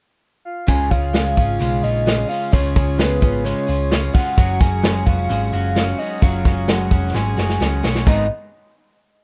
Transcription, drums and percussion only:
0.68 kick, closed hi-hat
0.91 kick, closed hi-hat
1.14 snare, closed hi-hat
1.37 kick, closed hi-hat
1.61 closed hi-hat
1.84 closed hi-hat
2.07 snare, closed hi-hat
2.31 open hi-hat
2.53 kick, closed hi-hat
2.76 kick, closed hi-hat
2.99 snare, closed hi-hat
3.22 kick, closed hi-hat
3.46 closed hi-hat
3.68 closed hi-hat
3.92 snare, closed hi-hat
4.15 kick, open hi-hat
4.38 kick, closed hi-hat
4.61 kick, snare, closed hi-hat
4.84 snare, closed hi-hat
5.06 kick, closed hi-hat
5.30 closed hi-hat
5.53 closed hi-hat
5.76 snare, closed hi-hat
6.00 open hi-hat
6.22 kick, closed hi-hat
6.45 kick, snare, closed hi-hat
6.68 snare, closed hi-hat
6.91 kick, closed hi-hat
7.15 snare
7.38 snare
7.49 snare
7.61 snare
7.84 snare
7.95 snare
8.07 kick, crash

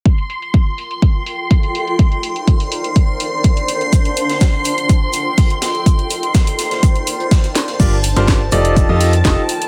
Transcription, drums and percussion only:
0.06 kick, closed hi-hat
0.18 closed hi-hat
0.30 open hi-hat
0.42 closed hi-hat
0.54 kick, closed hi-hat
0.78 open hi-hat
0.91 closed hi-hat
1.02 kick, closed hi-hat
1.26 open hi-hat
1.51 kick, closed hi-hat
1.63 closed hi-hat
1.75 open hi-hat
1.87 closed hi-hat
1.99 kick, closed hi-hat
2.12 closed hi-hat
2.23 open hi-hat
2.36 closed hi-hat
2.47 kick, closed hi-hat
2.60 open hi-hat
2.72 open hi-hat
2.84 closed hi-hat
2.96 kick, closed hi-hat
3.20 open hi-hat
3.44 kick, closed hi-hat
3.57 closed hi-hat
3.68 open hi-hat
3.81 closed hi-hat
3.93 kick, closed hi-hat, shaker
4.05 closed hi-hat
4.16 open hi-hat, shaker
4.29 snare, closed hi-hat
4.41 kick, snare, closed hi-hat, shaker
4.64 open hi-hat, shaker
4.78 closed hi-hat
4.89 kick, closed hi-hat, shaker
5.13 open hi-hat, shaker
5.38 kick, closed hi-hat, open hi-hat
5.50 closed hi-hat
5.62 snare, open hi-hat, shaker
5.75 closed hi-hat
5.86 kick, closed hi-hat, shaker
5.99 closed hi-hat
6.10 open hi-hat, shaker
6.23 closed hi-hat
6.34 kick, snare, closed hi-hat, shaker
6.47 open hi-hat
6.59 snare, open hi-hat, shaker
6.71 snare, closed hi-hat
6.83 kick, closed hi-hat, shaker
6.96 closed hi-hat
7.07 open hi-hat, shaker
7.20 closed hi-hat
7.31 kick, snare, closed hi-hat, shaker
7.44 snare, closed hi-hat
7.55 snare, open hi-hat, shaker
7.67 snare, closed hi-hat
7.80 kick, closed hi-hat, crash, shaker
8.03 open hi-hat, shaker
8.16 snare, closed hi-hat
8.28 kick, snare, closed hi-hat, shaker
8.51 open hi-hat, shaker
8.65 closed hi-hat
8.76 kick, closed hi-hat, shaker
9.00 open hi-hat
9.13 closed hi-hat
9.25 kick, snare, closed hi-hat, shaker
9.49 open hi-hat, shaker
9.62 closed hi-hat

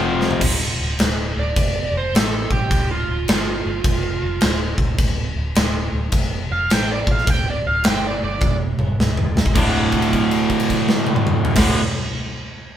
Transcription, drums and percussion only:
0.21 snare
0.31 floor tom
0.41 kick, crash
0.99 snare, crash
1.56 kick, crash
2.15 snare, crash
2.51 kick
2.71 kick, crash
3.28 snare, crash
3.84 kick, crash
4.41 snare, crash
4.78 kick
4.98 kick, crash
5.55 snare, crash
6.12 kick, crash
6.70 snare, crash
7.07 kick
7.18 snare
7.27 kick, crash
7.84 snare, crash
8.41 kick, high tom
8.79 mid tom
9.00 snare
9.17 mid tom
9.37 snare
9.46 kick
9.55 kick, crash
9.92 kick, crash
10.02 crash
10.13 kick, crash
10.31 crash
10.50 kick, crash
10.60 crash
10.70 kick, crash
10.89 snare
11.07 high tom
11.16 mid tom
11.27 mid tom
11.45 floor tom
11.56 kick, snare, crash

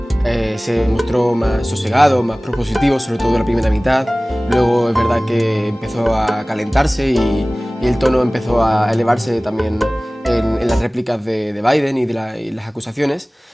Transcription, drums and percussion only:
0.10 kick, closed hi-hat
0.77 kick
0.99 cross-stick, closed hi-hat
1.43 kick
1.87 closed hi-hat
2.53 cross-stick
2.75 cross-stick, closed hi-hat
3.20 closed hi-hat
3.63 kick, closed hi-hat
4.52 cross-stick, closed hi-hat
5.40 closed hi-hat
6.06 cross-stick
6.28 cross-stick, closed hi-hat
6.72 kick, closed hi-hat
7.16 closed hi-hat
8.05 cross-stick, closed hi-hat
8.93 closed hi-hat
9.59 cross-stick
9.81 cross-stick, closed hi-hat
10.26 closed hi-hat
10.69 kick, closed hi-hat, crash

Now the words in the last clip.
eh, se mostró más sosegado, más propositivo, sobre todo en la primera mitad. Luego es verdad que empezó a calentarse y, el tono empezó a elevarse también en, las réplicas de, Biden y de las acusaciones.